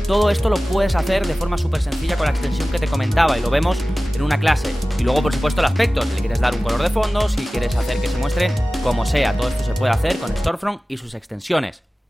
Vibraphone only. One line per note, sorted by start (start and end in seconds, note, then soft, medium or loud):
0.00 0.23 G#4 loud
0.22 0.30 A#4 loud
0.39 0.46 G#4 loud
0.56 0.88 F#4 loud
0.90 1.54 F4 medium
2.27 2.91 B3 loud
2.95 3.12 D#4 loud
3.12 3.21 F#4 loud
3.20 3.29 F4 loud
3.29 3.64 D#4 loud
3.63 4.78 F#4 loud
4.99 5.47 A#3 loud
5.50 5.68 B3 loud
5.67 6.15 C#4 loud
6.35 7.34 G#3 medium
7.72 8.42 B4 loud
8.40 8.57 D#5 loud
8.57 9.09 F#5 loud
9.08 9.24 F5 loud
9.25 9.57 D#5 loud
9.76 10.08 B4 medium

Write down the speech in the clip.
Todo esto lo puedes hacer de forma súper sencilla con la extensión que te comentaba y lo vemos en una clase. Y luego, por supuesto, el aspecto. Si le quieres dar un color de fondo, si quieres hacer que se muestre como sea. Todo esto se puede hacer con Storefront y sus extensiones.